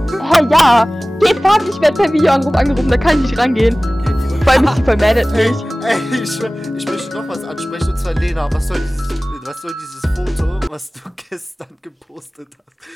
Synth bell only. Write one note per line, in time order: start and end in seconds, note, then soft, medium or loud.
0.08 0.27 E6 medium
0.31 0.64 E6 loud
0.66 1.21 G#6 medium
1.25 1.44 F#6 medium
1.49 1.67 E6 medium
1.72 1.90 C#6 medium
1.96 2.14 E6 medium
2.19 2.52 E6 loud
2.54 3.09 F#6 medium
3.13 3.31 E6 medium
3.36 3.80 F#6 medium
3.83 4.01 E6 medium
4.06 4.39 E6 loud
4.41 4.97 G#6 medium
5.01 5.19 F#6 loud
5.24 5.42 E6 medium
5.47 5.65 C#6 medium
5.70 5.89 E6 medium
5.94 6.27 E6 loud
6.29 6.84 F#6 medium
6.88 7.06 E6 medium
7.11 7.55 F#6 medium
7.58 7.76 E6 medium
7.81 8.14 E6 medium
8.16 8.72 G#6 medium
8.75 8.93 F#6 medium
8.99 9.17 E6 medium
9.22 9.40 C#6 medium
9.45 9.64 E6 medium
9.68 10.01 E6 loud
10.04 10.59 F#6 medium
10.61 10.67 E6 medium